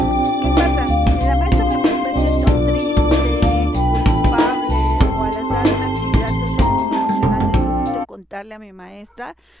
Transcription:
Already playing: fingered electric bass A#1, tine electric piano C4 D4 F4 G4, string section D5 D6, vibraphone G5
0.24 closed hi-hat
0.43 fingered electric bass C2, tine electric piano C4 D4 F4 G4
0.57 snare, closed hi-hat
0.88 fingered electric bass D2, vibraphone F5, closed hi-hat
1.07 kick, snare
1.20 fingered electric bass C2, string section C5 C6, closed hi-hat
1.51 fingered electric bass A#1, tine electric piano C4 D4 F4 G4, kick, closed hi-hat
1.70 closed hi-hat
1.84 snare, closed hi-hat
2.12 fingered electric bass C2, tine electric piano C4 D4 F4, vibraphone D5, open hi-hat
2.17 tine electric piano G4, vibraphone D#5
2.46 fingered electric bass B1, tine electric piano B3 D4 F4 A4, string section D5 D6, vibraphone D5, kick, closed hi-hat
2.79 closed hi-hat
2.96 fingered electric bass C2, tine electric piano B3 D4 F4 A4, kick
3.11 snare, closed hi-hat
3.42 fingered electric bass D2, tine electric piano B3 D4 F4 A4, vibraphone F5, kick, closed hi-hat
3.74 fingered electric bass B1, string section B4 B5, vibraphone G5, closed hi-hat
3.93 snare
4.05 fingered electric bass A1, tine electric piano B3 D4 F4 A4, kick, closed hi-hat
4.24 kick, closed hi-hat
4.38 snare, closed hi-hat
4.69 fingered electric bass C2, vibraphone A5, open hi-hat
4.99 fingered electric bass F1, tine electric piano C4 D#4 G4 A4, string section C5 C6, kick, closed hi-hat
5.32 closed hi-hat
5.50 fingered electric bass G1, tine electric piano C4 D#4 G4 A4
5.65 snare, closed hi-hat
5.96 fingered electric bass A1, closed hi-hat
6.14 kick, snare
6.27 fingered electric bass A1, closed hi-hat
6.46 closed hi-hat
6.58 fingered electric bass G1, tine electric piano A3 C4 D#4 G4, vibraphone A#5, kick, closed hi-hat
6.78 closed hi-hat
6.91 vibraphone A5, snare
7.09 high tom
7.22 fingered electric bass F1, tine electric piano C4 D#4 G4 A4, mid tom
7.40 floor tom
7.53 fingered electric bass A#1, horn section F3 D4 A4, tine electric piano C4 D4 F4 A4, vibraphone G5, kick, closed hi-hat
7.85 vibraphone F5, closed hi-hat

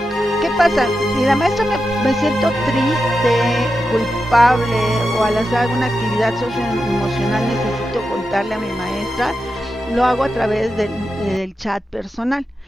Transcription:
Already playing: double bass section G#1, cello section G#2, violin section F4 C5 G#5, viola section G#4
0.10 violin section G4 A#5
0.57 double bass section G#1, cello section G#2, violin section F4 C5 C6
1.06 violin section G#4
1.55 viola section C5, violin section G#5
2.29 violin section C6
2.53 double bass section A#1, cello section A#2, violin section G4 D#5 A#5
3.03 violin section F4
3.50 violin section D#4 C#5
3.97 violin section C5 C6
4.46 violin section C#4 A#4 C#6, viola section A#4
4.97 viola section G#4, violin section A#4
5.48 violin section C#4 C#5 A#5, viola section G4
5.99 viola section F4
6.50 double bass section C2, cello section C3, violin section F4 C5 G#5
7.50 viola section G#4
7.98 viola section F4, violin section A#5
8.48 double bass section C2, cello section C3, viola section E4, violin section E4 A#4 C6
9.01 viola section G4
9.54 violin section E4 A#4 E5
10.09 violin section C#4
10.66 double bass section F1, cello section F2, violin section C4 G#4 E5, viola section G#4

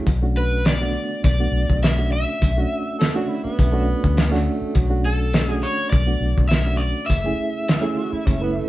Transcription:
Already playing: tenor saxophone F#3
0.06 fingered electric bass B1, kick, closed hi-hat
0.22 reed electric piano A3 C#4 D4 F#4
0.37 electric slide guitar B4
0.65 electric slide guitar D5, snare, closed hi-hat
0.80 reed electric piano A3 B3 D4 F#4
1.24 fingered electric bass B1, electric slide guitar D5, kick, closed hi-hat
1.39 reed electric piano A3 B3 D4 F#4
1.52 fingered electric bass B1
1.69 fingered electric bass B1, kick
1.83 electric slide guitar E5, snare, closed hi-hat
1.97 reed electric piano A3 C#4 D4 F#4
2.13 electric slide guitar E5
2.42 fingered electric bass B1, kick, closed hi-hat
2.56 reed electric piano A3 C#4 D4 F#4
2.99 tenor saxophone A4, snare, closed hi-hat
3.14 reed electric piano A3 C#4 D4 F#4, tenor saxophone F#4
3.29 tenor saxophone E4
3.44 tenor saxophone B3, muted fingered electric bass stroke
3.59 fingered electric bass B1, kick, closed hi-hat
3.72 reed electric piano A3 C#4 D4 F#4
4.04 fingered electric bass D2, kick
4.17 snare, closed hi-hat
4.31 tenor saxophone A3, reed electric piano A3 C#4 D4 F#4, snare
4.61 muted fingered electric bass stroke
4.75 fingered electric bass B1, tenor saxophone F#3, kick, closed hi-hat
4.90 reed electric piano A3 C#4 D4 F#4
5.05 electric slide guitar A4
5.33 snare, closed hi-hat
5.47 reed electric piano A3 C#4 D4 F#4, electric slide guitar G#4
5.63 electric slide guitar C#5
5.90 fingered electric bass B1, electric slide guitar D5, kick, closed hi-hat
6.06 reed electric piano A3 B3 D4 F#4
6.21 fingered electric bass B1
6.38 fingered electric bass B1, kick
6.49 electric slide guitar E5, snare, closed hi-hat
6.65 reed electric piano A3 C#4 D4 F#4
6.77 electric slide guitar D5
7.06 fingered electric bass F#1, electric slide guitar E5, kick, closed hi-hat
7.24 reed electric piano A3 C#4 E4 G#4
7.68 snare, closed hi-hat
7.81 reed electric piano A3 C#4 E4 G#4
7.96 tenor saxophone F#4
8.13 tenor saxophone E4, muted fingered electric bass stroke
8.26 fingered electric bass F#1, tenor saxophone C#4, kick, closed hi-hat
8.39 reed electric piano A3 C#4 E4 B4, tenor saxophone B3
8.56 tenor saxophone A3

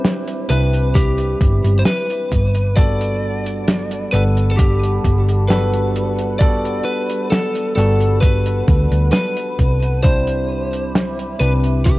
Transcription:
Already playing: tine electric piano G3 C4 D4 E4 B4, ambient pad C4 E5 B5 D6, lead electric guitar C5
0.04 snare, closed hi-hat
0.28 closed hi-hat
0.48 fingered electric bass C2, tine electric piano G3 C4 D4 E4 B4, lead electric guitar B4, closed hi-hat
0.73 closed hi-hat
0.95 lead electric guitar G4, kick, closed hi-hat
1.18 closed hi-hat
1.41 fingered electric bass G1, kick, closed hi-hat
1.64 fingered electric bass G1, closed hi-hat
1.79 lead electric guitar C5
1.85 lead electric guitar B4, snare, closed hi-hat
2.10 closed hi-hat
2.31 fingered electric bass G1, ambient pad G3 F#5 A5, kick, closed hi-hat
2.54 closed hi-hat
2.75 tine electric piano G3 B3 D4 F#4 A4, lead electric guitar D5, kick, closed hi-hat
3.01 closed hi-hat
3.46 closed hi-hat
3.68 snare, closed hi-hat
3.91 closed hi-hat
4.12 fingered electric bass G1, tine electric piano G3 B3 D4 A4 F#5, lead electric guitar B4, closed hi-hat
4.37 closed hi-hat
4.51 lead electric guitar A4
4.57 lead electric guitar G4, kick, closed hi-hat
4.83 closed hi-hat
5.04 fingered electric bass G1, kick, closed hi-hat
5.29 closed hi-hat
5.48 tine electric piano G3 B3 D4 F#4 A4, lead electric guitar B4, snare, closed hi-hat
5.74 closed hi-hat
5.96 closed hi-hat
6.19 closed hi-hat
6.39 tine electric piano G3 B3 D4 F#4 A4, lead electric guitar D5, kick, closed hi-hat
6.65 closed hi-hat
6.85 lead electric guitar B4
7.10 closed hi-hat
7.30 lead electric guitar A4, snare, closed hi-hat
7.55 closed hi-hat
7.76 fingered electric bass G1, tine electric piano G3 B3 D4 F#4 A4, lead electric guitar A4, closed hi-hat
8.00 closed hi-hat
8.21 lead electric guitar B4, kick, closed hi-hat
8.46 closed hi-hat
8.68 fingered electric bass D2, kick, closed hi-hat
8.91 fingered electric bass D2, closed hi-hat
9.12 lead electric guitar B4, snare, closed hi-hat
9.37 closed hi-hat
9.59 fingered electric bass C2, kick, closed hi-hat
9.82 closed hi-hat
10.03 tine electric piano G3 C4 D4 E4 C5, ambient pad C4 E5 D6, lead electric guitar C5, kick, closed hi-hat
10.27 closed hi-hat
10.73 closed hi-hat
10.95 snare, closed hi-hat
11.19 closed hi-hat
11.39 fingered electric bass C2, tine electric piano G3 C4 D4 E4 B4, lead electric guitar B4, closed hi-hat
11.64 closed hi-hat
11.85 lead electric guitar G4, kick, closed hi-hat

